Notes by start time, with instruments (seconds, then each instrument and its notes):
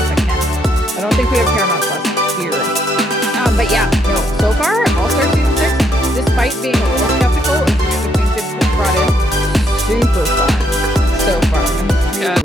Already playing: detuned saw bass D2, analog synth pad D3 F#3 A3 F#4 A4
0.06 closed hi-hat, shaker
0.17 kick, snare, closed hi-hat, shaker
0.29 detuned saw bass D2, supersaw synth F#4 A4 C5, digital synth lead C6, closed hi-hat
0.41 open hi-hat, shaker
0.53 closed hi-hat, shaker
0.64 detuned saw bass D2, supersaw synth F#4 A4 E5, digital synth lead E6, kick, closed hi-hat, shaker
0.76 closed hi-hat, shaker
0.88 open hi-hat, shaker
1.00 closed hi-hat, shaker
1.11 detuned saw bass D2, supersaw synth F#4 A4 C5, digital synth lead C6, kick, cross-stick, snare, closed hi-hat, shaker
1.23 cross-stick, closed hi-hat
1.35 cross-stick, open hi-hat, shaker
1.46 detuned saw bass D2, supersaw synth F#4 A4 D5, digital synth lead D6, closed hi-hat, shaker
1.58 analog synth pad G3 B3 G4 B4, supersaw synth G4 B4 D5, digital synth lead D6, closed hi-hat, shaker
1.70 closed hi-hat, shaker
1.82 supersaw synth G4 B4 G5, digital synth lead G6, open hi-hat, shaker
1.93 closed hi-hat, shaker
2.05 snare, closed hi-hat, shaker
2.17 supersaw synth G4 B4 D5, digital synth lead D6, closed hi-hat, shaker
2.29 open hi-hat, shaker
2.40 cross-stick, closed hi-hat, shaker
2.52 supersaw synth G4 B4 E5, digital synth lead E6, closed hi-hat, shaker
2.64 open hi-hat, shaker
2.75 supersaw synth G4 B4 E5, digital synth lead E6, open hi-hat, shaker
2.87 supersaw synth G4 B4 E5, digital synth lead E6, closed hi-hat, shaker
2.99 snare, closed hi-hat, shaker
3.11 supersaw synth G4 B4 G5, digital synth lead G6, snare, closed hi-hat, shaker
3.22 snare, open hi-hat, shaker
3.34 snare, closed hi-hat, shaker
3.46 detuned saw bass E1, analog synth pad B3 E4, supersaw synth D4 E4 G4 B4 E5, digital synth lead E6, kick, closed hi-hat, crash, shaker
3.57 closed hi-hat, shaker
3.69 detuned saw bass E1, supersaw synth D4 E4 G4 B4 G5, digital synth lead G6, open hi-hat, shaker
3.81 closed hi-hat, shaker
3.92 kick, snare, closed hi-hat, shaker
4.04 detuned saw bass E1, supersaw synth D4 E4 G4 B4 D5, digital synth lead D6, closed hi-hat
4.16 open hi-hat, shaker
4.28 closed hi-hat, shaker
4.39 detuned saw bass E1, supersaw synth D4 E4 G4 B4 F#5, digital synth lead F#6, kick, closed hi-hat, shaker
4.51 closed hi-hat, shaker
4.63 open hi-hat, shaker
4.75 closed hi-hat, shaker
4.86 detuned saw bass E2, supersaw synth D4 E4 G4 B4 D5, digital synth lead D6, kick, cross-stick, snare, closed hi-hat, shaker
4.98 cross-stick, closed hi-hat
5.10 cross-stick, open hi-hat, shaker
5.21 detuned saw bass E2, supersaw synth D4 E4 G4 B4 E5, digital synth lead E6, closed hi-hat, shaker
5.33 detuned saw bass C2, analog synth pad C3 A3, supersaw synth C4 E4 G4 A4 E5, digital synth lead E6, kick, closed hi-hat, shaker
5.45 closed hi-hat, shaker
5.57 detuned saw bass C2, supersaw synth C4 E4 G4 A4 A5, digital synth lead A6, open hi-hat, shaker
5.68 closed hi-hat, shaker
5.80 kick, snare, closed hi-hat, shaker
5.92 detuned saw bass C2, supersaw synth C4 E4 G4 A4 D5, digital synth lead D6, closed hi-hat
6.03 open hi-hat, shaker
6.15 closed hi-hat, shaker
6.27 detuned saw bass C2, supersaw synth C4 E4 G4 A4 G5, digital synth lead G6, kick, closed hi-hat, shaker
6.39 open hi-hat, shaker
6.50 open hi-hat, shaker
6.62 closed hi-hat, shaker
6.74 detuned saw bass C2, supersaw synth C4 E4 G4 A4 D5, digital synth lead D6, kick, snare, closed hi-hat, shaker
6.85 cross-stick, snare, closed hi-hat
6.97 open hi-hat, shaker
7.09 detuned saw bass C2, supersaw synth C4 E4 G4 A4 E5, digital synth lead E6, cross-stick, closed hi-hat, shaker
7.21 detuned saw bass D2, analog synth pad D3 F#3 F#4 A4, supersaw synth F#4 A4 D5, digital synth lead D6, kick, closed hi-hat, shaker
7.32 closed hi-hat, shaker
7.44 detuned saw bass D2, supersaw synth F#4 A4 F#5, digital synth lead F#6, open hi-hat, shaker
7.56 closed hi-hat, shaker
7.67 kick, snare, closed hi-hat, shaker
7.79 detuned saw bass D2, supersaw synth F#4 A4 C5, digital synth lead C6, closed hi-hat
7.91 open hi-hat, shaker
8.03 closed hi-hat, shaker
8.14 detuned saw bass D2, supersaw synth F#4 A4 E5, digital synth lead E6, kick, closed hi-hat, shaker
8.26 closed hi-hat, shaker
8.38 open hi-hat, shaker
8.50 closed hi-hat, shaker
8.61 detuned saw bass D2, supersaw synth F#4 A4 C5, digital synth lead C6, kick, cross-stick, snare, closed hi-hat, shaker
8.73 cross-stick, closed hi-hat
8.85 cross-stick, open hi-hat, shaker
8.96 detuned saw bass D2, supersaw synth F#4 A4 D5, digital synth lead D6, closed hi-hat, shaker
9.08 detuned saw bass G1, analog synth pad G3 B3 G4 B4, supersaw synth G4 B4 D5, digital synth lead D6, kick, closed hi-hat, shaker
9.20 closed hi-hat, shaker
9.32 detuned saw bass G1, supersaw synth G4 B4 G5, digital synth lead G6, open hi-hat, shaker
9.43 closed hi-hat, shaker
9.55 kick, snare, closed hi-hat, shaker
9.67 detuned saw bass G1, supersaw synth G4 B4 D5, digital synth lead D6, closed hi-hat
9.79 open hi-hat, shaker
9.90 closed hi-hat, shaker
10.02 detuned saw bass G1, supersaw synth G4 B4 E5, digital synth lead E6, kick, closed hi-hat, shaker
10.14 open hi-hat, shaker
10.25 detuned saw bass G1, supersaw synth G4 B4 E5, digital synth lead E6, open hi-hat, shaker
10.37 detuned saw bass G1, supersaw synth G4 B4 E5, digital synth lead E6, closed hi-hat, shaker
10.48 kick, snare, closed hi-hat, shaker
10.60 detuned saw bass G1, supersaw synth G4 B4 G5, digital synth lead G6, cross-stick, snare, closed hi-hat
10.72 open hi-hat, shaker
10.84 cross-stick, closed hi-hat, shaker
10.96 detuned saw bass E1, analog synth pad D3 E4, supersaw synth D4 E4 G4 B4 E5, digital synth lead E6, kick, closed hi-hat, shaker
11.07 closed hi-hat, shaker
11.19 detuned saw bass E1, supersaw synth D4 E4 G4 B4 G5, digital synth lead G6, open hi-hat, shaker
11.31 closed hi-hat, shaker
11.42 kick, snare, closed hi-hat, shaker
11.54 detuned saw bass E1, supersaw synth D4 E4 G4 B4 D5, digital synth lead D6, closed hi-hat
11.66 open hi-hat, shaker
11.78 closed hi-hat, shaker
11.89 detuned saw bass E1, supersaw synth D4 E4 G4 B4 F#5, digital synth lead F#6, kick, closed hi-hat, shaker
12.01 closed hi-hat, shaker
12.13 open hi-hat, shaker
12.25 closed hi-hat, shaker
12.36 detuned saw bass E2, supersaw synth D4 E4 G4 B4 D5, digital synth lead D6, kick, cross-stick, snare, closed hi-hat, shaker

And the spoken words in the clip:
if I can I don't think we have Paramount Plus here um, but yeah, no. So far, All Star season six, despite being a little skeptical, a few of the queens they p- brought in, super fun so far. I'm really Good.